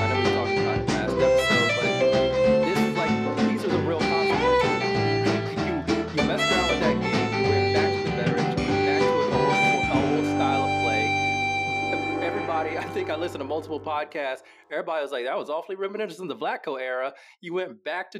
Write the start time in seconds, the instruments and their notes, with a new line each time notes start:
Already playing: upright bass G1, steel-string acoustic guitar D3 F3 B3 D4 G4, fiddle A4
0.15 fiddle G4
0.24 steel-string acoustic guitar D3 F3 B3 D4 G4, kick, snare, hi-hat pedal
0.44 fiddle G4, snare
0.56 upright bass A1, steel-string acoustic guitar D3 F3 B3 D4 G4, brush sweep, kick, snare
0.76 kick
0.87 upright bass B1, steel-string acoustic guitar D3 F3 B3 D4 G4, kick, snare, hi-hat pedal
1.06 honky-tonk piano C4 E4 G4 B4 C5, snare
1.16 upright bass C2, steel-string acoustic guitar C3 G3 B3, fiddle B4 C5, brush sweep, kick, snare
1.20 steel-string acoustic guitar E4 G4
1.39 fiddle E5
1.50 upright bass A1, steel-string acoustic guitar C3 G3 B3 E4 G4, kick, snare, hi-hat pedal
1.69 fiddle D5
1.81 upright bass B1, steel-string acoustic guitar C3 G3 B3 E4 G4, brush sweep, kick, snare
2.00 honky-tonk piano C4 E4 G4 C5, fiddle C5
2.12 upright bass C2, steel-string acoustic guitar C3 G3 B3 E4 G4, kick, snare, hi-hat pedal
2.32 fiddle C5, snare
2.43 upright bass D2, steel-string acoustic guitar D3 A3 C4 F#4 A4, brush sweep, kick, snare
2.63 fiddle A4
2.75 steel-string acoustic guitar D3 A3 C4 F#4 A4, kick, snare, hi-hat pedal
2.94 fiddle A4, snare
3.06 upright bass A1, steel-string acoustic guitar D3 A3 C4 F#4 A4, brush sweep, kick, snare
3.25 honky-tonk piano C4 D4 F#4 A4 C5
3.37 steel-string acoustic guitar D3 A3 C4 F#4 A4, kick, snare, hi-hat pedal
3.58 snare
3.68 upright bass G1, steel-string acoustic guitar D3 F#3 B3 D4 G4, honky-tonk piano B3 D4 F#4 G4 B4, brush sweep, kick, snare
3.99 upright bass D2, steel-string acoustic guitar D3 F#3 B3 D4 G4, fiddle G4, kick, snare, hi-hat pedal
4.20 snare
4.29 upright bass C2, steel-string acoustic guitar D3 F#3 B3 D4 G4, fiddle B4, brush sweep, kick, snare
4.60 upright bass B1, steel-string acoustic guitar D3 F#3 B3 D4 G4, fiddle A4, kick, snare, hi-hat pedal
4.80 fiddle G4, snare
4.94 upright bass A1, steel-string acoustic guitar D3 G3 D4 E4 A4, honky-tonk piano A3 D4 E4 G4 A4, brush sweep, kick, snare
5.25 steel-string acoustic guitar D3 G3 D4 E4 A4, kick, snare, hi-hat pedal
5.45 snare
5.56 upright bass E2, steel-string acoustic guitar D3 G3 D4 E4 A4, brush sweep, kick, snare
5.87 steel-string acoustic guitar D3 G3 D4 E4 A4, kick, snare, hi-hat pedal
6.07 snare
6.17 upright bass D2, steel-string acoustic guitar D3 A3 C4 F#4 A4, honky-tonk piano A3 C4 D4 F#4 A4, fiddle D5, brush sweep, kick, snare
6.37 fiddle E5
6.49 upright bass C2, steel-string acoustic guitar D3 A3 C4 F#4 A4, kick, snare, hi-hat pedal
6.69 honky-tonk piano A3 C4 D4 F#4 A4, fiddle D5, snare
6.81 upright bass B1, steel-string acoustic guitar D3 A3 C4 F#4 A4, fiddle B4, brush sweep, kick, snare
7.02 fiddle A4
7.12 upright bass A1, steel-string acoustic guitar D3 A3 C4 F#4 A4, kick, snare, hi-hat pedal
7.32 fiddle G4, snare
7.43 upright bass G1, steel-string acoustic guitar D3 F#3 B3 D4 G4, brush sweep, kick, snare
7.75 steel-string acoustic guitar D3 F#3 B3 D4 G4, kick, snare, hi-hat pedal
7.95 snare
8.05 upright bass D2, steel-string acoustic guitar D3 F#3 B3 D4 G4, high tom
8.25 honky-tonk piano G3 B3 D4 F#4 G4, high tom
8.37 steel-string acoustic guitar D3 F#3 B3 D4 G4, snare, hi-hat pedal
8.56 honky-tonk piano G3 B3 D4 F#4 G4, kick, crash
8.68 upright bass G1, steel-string acoustic guitar D3 F#3 B3 D4 G4, fiddle G4, brush sweep, kick, snare
8.99 steel-string acoustic guitar D3 F#3 B3 D4 G4, fiddle B4, kick, snare, hi-hat pedal
9.21 snare
9.28 upright bass D2, steel-string acoustic guitar D3 F#3 B3 D4, honky-tonk piano G3 B3 D4 F#4 G4, hollow-body jazz guitar G4, fiddle B4
9.32 steel-string acoustic guitar G4, mid tom
9.49 hollow-body jazz guitar D5, fiddle G5, snare
9.62 steel-string acoustic guitar D3 F#3 B3 D4 G4, honky-tonk piano G3 B3 D4 F#4 G4, snare, hi-hat pedal
9.83 kick, crash
9.88 honky-tonk piano G2 D3
9.93 upright bass G1, steel-string acoustic guitar G2 D3 B3 D4 G4, honky-tonk piano B3, fiddle G5, kick, crash
10.00 honky-tonk piano A4
10.14 cymbal swell